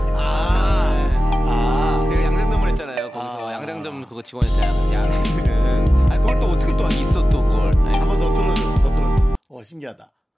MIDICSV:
0, 0, Header, 1, 5, 480
1, 0, Start_track
1, 0, Tempo, 413793
1, 1285, Time_signature, 4, 2, 24, 8
1, 10849, End_track
2, 0, Start_track
2, 0, Title_t, "Synth pluck"
2, 0, Program_c, 0, 84
2, 1535, Note_on_c, 0, 79, 75
2, 1759, Note_off_c, 0, 79, 0
2, 3449, Note_on_c, 0, 74, 81
2, 3675, Note_off_c, 0, 74, 0
2, 5364, Note_on_c, 0, 77, 85
2, 5592, Note_off_c, 0, 77, 0
2, 7288, Note_on_c, 0, 75, 74
2, 7515, Note_off_c, 0, 75, 0
2, 9209, Note_on_c, 0, 79, 78
2, 9435, Note_off_c, 0, 79, 0
2, 10849, End_track
3, 0, Start_track
3, 0, Title_t, "Harmonium"
3, 0, Program_c, 1, 20
3, 0, Note_on_c, 1, 51, 75
3, 0, Note_on_c, 1, 56, 64
3, 0, Note_on_c, 1, 60, 65
3, 0, Note_on_c, 1, 65, 82
3, 1237, Note_off_c, 1, 51, 0
3, 1244, Note_off_c, 1, 65, 0
3, 1245, Note_off_c, 1, 56, 0
3, 1246, Note_off_c, 1, 60, 0
3, 1284, Note_on_c, 1, 51, 75
3, 1284, Note_on_c, 1, 58, 70
3, 1284, Note_on_c, 1, 62, 66
3, 1285, Note_on_c, 1, 67, 84
3, 3185, Note_off_c, 1, 51, 0
3, 3186, Note_off_c, 1, 58, 0
3, 3186, Note_off_c, 1, 62, 0
3, 3186, Note_off_c, 1, 67, 0
3, 5122, Note_on_c, 1, 51, 75
3, 5122, Note_on_c, 1, 60, 70
3, 5123, Note_on_c, 1, 56, 70
3, 5124, Note_on_c, 1, 65, 85
3, 8925, Note_off_c, 1, 60, 0
3, 8926, Note_off_c, 1, 56, 0
3, 8926, Note_off_c, 1, 65, 0
3, 8966, Note_on_c, 1, 58, 70
3, 8966, Note_on_c, 1, 67, 84
3, 8967, Note_on_c, 1, 62, 73
3, 10849, Note_off_c, 1, 51, 0
3, 10849, Note_off_c, 1, 58, 0
3, 10849, Note_off_c, 1, 62, 0
3, 10849, Note_off_c, 1, 67, 0
3, 10849, End_track
4, 0, Start_track
4, 0, Title_t, "808-style bass"
4, 0, Program_c, 2, 38
4, 0, Note_on_c, 2, 29, 114
4, 519, Note_off_c, 2, 29, 0
4, 566, Note_on_c, 2, 29, 109
4, 796, Note_off_c, 2, 29, 0
4, 807, Note_on_c, 2, 29, 104
4, 1267, Note_off_c, 2, 29, 0
4, 1286, Note_on_c, 2, 27, 111
4, 2439, Note_off_c, 2, 27, 0
4, 2489, Note_on_c, 2, 27, 104
4, 2948, Note_off_c, 2, 27, 0
4, 2968, Note_on_c, 2, 27, 100
4, 3197, Note_off_c, 2, 27, 0
4, 5125, Note_on_c, 2, 29, 110
4, 6279, Note_off_c, 2, 29, 0
4, 6327, Note_on_c, 2, 29, 111
4, 6787, Note_off_c, 2, 29, 0
4, 6804, Note_on_c, 2, 36, 103
4, 7035, Note_off_c, 2, 36, 0
4, 7046, Note_on_c, 2, 29, 114
4, 8199, Note_off_c, 2, 29, 0
4, 8247, Note_on_c, 2, 29, 104
4, 8477, Note_off_c, 2, 29, 0
4, 8482, Note_on_c, 2, 29, 111
4, 8944, Note_off_c, 2, 29, 0
4, 8964, Note_on_c, 2, 27, 116
4, 10119, Note_off_c, 2, 27, 0
4, 10167, Note_on_c, 2, 27, 105
4, 10627, Note_off_c, 2, 27, 0
4, 10644, Note_on_c, 2, 27, 106
4, 10849, Note_off_c, 2, 27, 0
4, 10849, End_track
5, 0, Start_track
5, 0, Title_t, "Drums"
5, 5126, Note_on_c, 9, 36, 101
5, 5126, Note_on_c, 9, 42, 73
5, 5126, Note_on_c, 9, 49, 92
5, 5242, Note_off_c, 9, 36, 0
5, 5242, Note_off_c, 9, 42, 0
5, 5242, Note_off_c, 9, 49, 0
5, 5363, Note_on_c, 9, 42, 91
5, 5479, Note_off_c, 9, 42, 0
5, 5605, Note_on_c, 9, 42, 58
5, 5721, Note_off_c, 9, 42, 0
5, 5724, Note_on_c, 9, 42, 59
5, 5840, Note_off_c, 9, 42, 0
5, 5845, Note_on_c, 9, 42, 66
5, 5961, Note_off_c, 9, 42, 0
5, 6084, Note_on_c, 9, 42, 69
5, 6089, Note_on_c, 9, 38, 118
5, 6200, Note_off_c, 9, 42, 0
5, 6205, Note_off_c, 9, 38, 0
5, 6323, Note_on_c, 9, 42, 77
5, 6327, Note_on_c, 9, 36, 96
5, 6439, Note_off_c, 9, 42, 0
5, 6443, Note_off_c, 9, 36, 0
5, 6565, Note_on_c, 9, 42, 82
5, 6681, Note_off_c, 9, 42, 0
5, 6804, Note_on_c, 9, 36, 100
5, 6805, Note_on_c, 9, 42, 84
5, 6920, Note_off_c, 9, 36, 0
5, 6921, Note_off_c, 9, 42, 0
5, 7045, Note_on_c, 9, 42, 75
5, 7046, Note_on_c, 9, 36, 100
5, 7161, Note_off_c, 9, 42, 0
5, 7162, Note_off_c, 9, 36, 0
5, 7283, Note_on_c, 9, 42, 84
5, 7399, Note_off_c, 9, 42, 0
5, 7525, Note_on_c, 9, 42, 58
5, 7641, Note_off_c, 9, 42, 0
5, 7645, Note_on_c, 9, 42, 59
5, 7761, Note_off_c, 9, 42, 0
5, 7767, Note_on_c, 9, 46, 49
5, 7883, Note_off_c, 9, 46, 0
5, 8005, Note_on_c, 9, 42, 66
5, 8010, Note_on_c, 9, 38, 113
5, 8121, Note_off_c, 9, 42, 0
5, 8126, Note_off_c, 9, 38, 0
5, 8243, Note_on_c, 9, 42, 78
5, 8246, Note_on_c, 9, 36, 98
5, 8359, Note_off_c, 9, 42, 0
5, 8362, Note_off_c, 9, 36, 0
5, 8483, Note_on_c, 9, 36, 96
5, 8485, Note_on_c, 9, 42, 81
5, 8599, Note_off_c, 9, 36, 0
5, 8601, Note_off_c, 9, 42, 0
5, 8723, Note_on_c, 9, 42, 84
5, 8839, Note_off_c, 9, 42, 0
5, 8963, Note_on_c, 9, 42, 71
5, 8964, Note_on_c, 9, 36, 100
5, 9079, Note_off_c, 9, 42, 0
5, 9080, Note_off_c, 9, 36, 0
5, 9202, Note_on_c, 9, 42, 92
5, 9318, Note_off_c, 9, 42, 0
5, 9446, Note_on_c, 9, 42, 55
5, 9562, Note_off_c, 9, 42, 0
5, 9568, Note_on_c, 9, 42, 58
5, 9684, Note_off_c, 9, 42, 0
5, 9688, Note_on_c, 9, 42, 69
5, 9804, Note_off_c, 9, 42, 0
5, 9927, Note_on_c, 9, 42, 68
5, 9932, Note_on_c, 9, 38, 118
5, 10043, Note_off_c, 9, 42, 0
5, 10048, Note_off_c, 9, 38, 0
5, 10165, Note_on_c, 9, 42, 78
5, 10166, Note_on_c, 9, 36, 100
5, 10281, Note_off_c, 9, 42, 0
5, 10282, Note_off_c, 9, 36, 0
5, 10407, Note_on_c, 9, 42, 85
5, 10523, Note_off_c, 9, 42, 0
5, 10643, Note_on_c, 9, 36, 99
5, 10644, Note_on_c, 9, 42, 80
5, 10759, Note_off_c, 9, 36, 0
5, 10760, Note_off_c, 9, 42, 0
5, 10849, End_track
0, 0, End_of_file